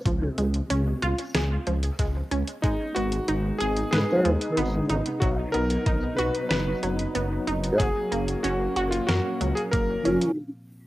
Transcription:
<<
  \new Staff \with { instrumentName = "Electric grand piano" } { \time 4/4 \key gis \dorian \tempo 4 = 93 r1 | dis'8 fis'4 gis'8 gis'4. r8 | fis'8 ais'4 b'8 b'4. r8 | gis'4 fis'8. eis'16 fis'8. gis'16 ais'8. r16 | }
  \new Staff \with { instrumentName = "Synth arpeggio sound" } { \time 4/4 \key gis \dorian eis8 gis8 cis'8 eis'8 gis'8 eis8 gis8 cis'8 | gis8 b8 dis'8 gis'8 b'8 gis8 b8 dis'8 | fis8 b8 dis'8 fis'8 b'8 fis8 b8 dis'8 | fis8 ais8 cis'8 fis'8 ais'8 fis8 ais8 cis'8 | }
  \new Staff \with { instrumentName = "Analog synth pad" } { \time 4/4 \key gis \dorian << { r1 | <b dis'>1~ | <b dis'>1 | <ais cis'>1 | } \\ { r1 | gis1 | fis1~ | fis1 | } >> }
  \new Staff \with { instrumentName = "Detuned saw bass" } { \clef bass \time 4/4 \key gis \dorian cis,8 cis,8 cis,8 cis,8 cis,8 cis,8 cis,8 cis,8 | gis,,8 gis,,8 gis,,8 gis,,8 gis,8 dis,8 gis,,8 gis,,8 | b,,8 b,,8 b,,8 b,,8 fis,,8 fis,,8 fis,,8 fis,,8 | fis,,8 fis,,8 fis,,8 fis,,8 fis,8 cis,8 fis,,8 fis,,8 | }
  \new DrumStaff \with { instrumentName = "Drums" } \drummode { \time 4/4 <hh bd>8 hh16 hh16 hh8 hh16 hh16 <hh sn>8 hh16 hh16 <hh bd>8 hh16 hh16 | <hh bd>8 hh16 hh16 hh8 hh16 hh16 <hh sn>8 hh16 hh16 hh8 hh16 hh16 | <hh bd>8 hh16 hh16 <hh bd>8 hh16 hh16 <hh sn>8 hh16 hh16 hh8 hh16 hh16 | <hh bd>8 hh16 hh16 hh8 hh16 hh16 <hh sn>8 hh16 hh16 <hh bd>8 hh16 hh16 | }
>>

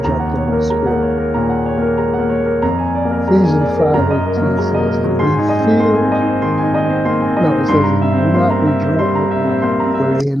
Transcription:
<<
  \new Staff \with { instrumentName = "Grand piano" } { \time 4/4 \key ees \dorian \tempo 4 = 94 << { bes''8 r2. r8 | bes''8 r4. bes''8 r4. | \key c \phrygian c'''8 r2. r8 | c'''8 r2. r8 | } \\ { r16 ges''16 des''16 bes'16 bes''16 ges''16 des''16 bes'16 bes''16 ges''16 des''16 bes'16 bes''16 ges''16 des''16 bes'16 | r16 aes''16 d''16 bes'16 bes''16 aes''16 d''16 bes'16 r16 ees''16 bes'16 ges16 bes''16 ees''16 bes'16 ges16 | r16 aes''16 ees''16 c''16 c'''16 aes''16 ees''16 c''16 c'''16 aes''16 ees''16 c''16 c'''16 aes''16 ees''16 c''16 | r16 bes''16 e''16 c''16 c'''16 bes''16 e''16 c''16 c'''16 bes''16 e''16 c''16 c'''16 bes''16 e''16 c''16 | } >> }
  \new Staff \with { instrumentName = "Grand piano" } { \time 4/4 \key ees \dorian \tuplet 3/2 { ees,4 bes8 aes8 bes4 bes,4 bes8 aes8 bes4 } | \tuplet 3/2 { f,4 bes8 aes8 bes4 ges,4 bes8 aes8 bes4 } | \key c \phrygian \tuplet 3/2 { aes,8 ees'8 c'8 bes8 c'8 ees'8 ees8 ees'8 c'8 bes8 c'8 ees'8 } | \tuplet 3/2 { g,4 c'8 bes8 c'4 g4 c'8 bes8 c'4 } | }
>>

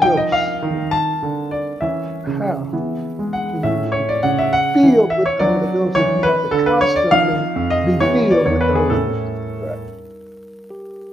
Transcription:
<<
  \new Staff \with { instrumentName = "Grand piano" } { \time 6/8 \key a \major \tempo 4. = 68 << { g''16 ees''16 f''4 a''4 d''8 | e''2~ e''8 fis''8 | e''8 cis''16 d''16 fis''16 e''16 fis''4 e''16 cis''16 | d''4 cis''8 b'8 a'16 b'16 cis''16 d''16 |
eis''4 dis''8 cis''8 d''16 cis''16 b'16 gis'16 | a'4. r4. | } \\ { ees'2. | cis'4. b4. | cis'2. | d'2. |
dis'4. b4. | r2. | } >> }
  \new Staff \with { instrumentName = "Grand piano" } { \clef bass \time 6/8 \key a \major f4 ees4 d4 | e8. cis8. e8. gis8. | a,4 cis4 e4 | fis4 e4 d4 |
eis8. eis,8. e8. e,8. | <a, cis' e'>4. r4. | }
>>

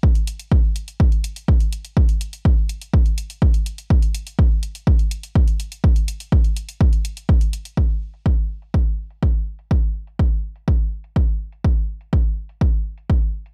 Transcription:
\new DrumStaff \with { instrumentName = "Drums" } \drummode { \time 4/4 \tempo 4 = 124 bd16 hh16 hh16 hh16 bd8 hh16 hh16 bd16 hh16 hh16 hh16 bd16 hh16 hh16 hh16 | bd16 hh16 hh16 hh16 bd8 hh16 hh16 bd16 hh16 hh16 hh16 bd16 hh16 hh16 hh16 | bd16 hh16 hh16 hh16 bd8 hh16 hh16 bd16 hh16 hh16 hh16 bd16 hh16 hh16 hh16 | bd16 hh16 hh16 hh16 bd16 hh16 hh16 hh16 bd16 hh16 hh16 hh16 bd16 hh16 hh16 hh16 |
bd16 hh8 hh16 bd8. hh16 bd8. hh16 bd16 hh8 hh16 | bd16 hh8 hh16 bd8. hh16 bd8. hh16 bd16 hh8 hh16 | bd16 hh8 hh16 bd8. hh16 bd8. hh16 bd16 hh8 hh16 | }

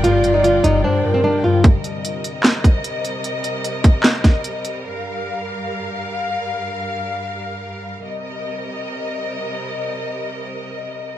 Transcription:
<<
  \new Staff \with { instrumentName = "Soft synth lead" } { \time 4/4 \key c \minor \tempo 4 = 150 d''2 c''8 bes'4. | r1 | r1 | r1 |
r1 | r1 | r1 | }
  \new Staff \with { instrumentName = "String section" } { \time 4/4 \key c \minor << { <f' g''>1 | <c ees''>1~ | <c ees''>1 | <g, f''>1~ |
<g, f''>1 | <c g bes' ees''>1~ | <c g bes' ees''>1 | } \\ { <bes' d''>1 | <g bes'>1~ | <g bes'>1~ | <g bes'>1~ |
<g bes'>1 | r1 | r1 | } >> }
  \new Staff \with { instrumentName = "Nylon-string guitar" } { \time 4/4 \key c \minor f'8. ees'16 f'8 ees'8 d'8. c'16 d'8 f'8 | r1 | r1 | r1 |
r1 | r1 | r1 | }
  \new Staff \with { instrumentName = "Harp" } { \clef bass \time 4/4 \key c \minor <g, g>8 g,8 d8 g,8 g,8 g,8 g8 g,8 | r1 | r1 | r1 |
r1 | r1 | r1 | }
  \new Staff \with { instrumentName = "808-style bass" } { \clef bass \time 4/4 \key c \minor g,,4. g,,8 r2 | r1 | r1 | r1 |
r1 | r1 | r1 | }
  \new DrumStaff \with { instrumentName = "Drums" } \drummode { \time 4/4 hh8 hh8 hh8 hh8 r4 r4 | <hh bd>8 hh8 hh8 hh8 <hc hh sn>8 <hh bd>8 hh8 hh8 | hh8 hh8 hh8 <hh bd>8 <hc hh sn>8 <hh bd sn>8 hh8 hh8 | r4 r4 r4 r4 |
r4 r4 r4 r4 | r4 r4 r4 r4 | r4 r4 r4 r4 | }
>>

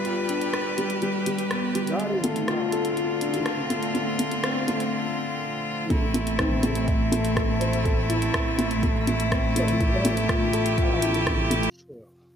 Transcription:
<<
  \new Staff \with { instrumentName = "String quartet" } { \time 4/4 \key a \minor \tempo 4 = 123 << { <g' b'>1 | <c' f'>1~ | <c' f'>1 | <c' e'>1~ |
<c' e'>1 | g'1 | } \\ { g1 | d1~ | d1 | a1~ |
a1~ | a1 | } >> }
  \new Staff \with { instrumentName = "Felt piano" } { \time 4/4 \key a \minor f'8 d'8 r8 g8 g8 g8 b8 g8 | r8 a8 f'8 a'8 f'8 d'8 r8 a8 | a8 a8 c'8 a8 r2 | a8 a8 c'8 a8 r8 a8 a'8 c''8 |
a'8 e'8 r8 a8 a8 a8 c'8 a8 | r8 a8 f'8 a'8 f'8 e'8 r8 a8 | }
  \new Staff \with { instrumentName = "Double bass section" } { \clef bass \time 4/4 \key a \minor g,,1 | d,1~ | d,2 r2 | a,,1~ |
a,,1 | a,,1 | }
  \new DrumStaff \with { instrumentName = "Drums" } \drummode { \time 4/4 hh8 hh16 hh16 <hh ss>8 hh16 hh16 hh8 hh16 hh16 <hh ss>8 hh16 hh16 | hh8 hh16 hh16 <hh ss>8 hh16 hh16 hh8 hh16 hh16 <hh ss>8 hh16 hh16 | hh8 hh16 hh16 <hh ss>8 hh16 hh16 r4 r4 | <hh bd>8 hh16 hh16 <hh bd ss>8 hh16 hh16 <hh bd>8 hh16 hh16 <hh bd ss>8 hh16 hh16 |
<hh bd>8 hh16 hh16 <hh bd ss>8 hh16 hh16 <hh bd>8 hh16 hh16 <hh bd ss>8 hh16 hh16 | <hh bd>8 hh16 hh16 <hh bd ss>8 hh16 hh16 <hh bd>8 hh16 hh16 <hh bd ss>8 hh16 hh16 | }
>>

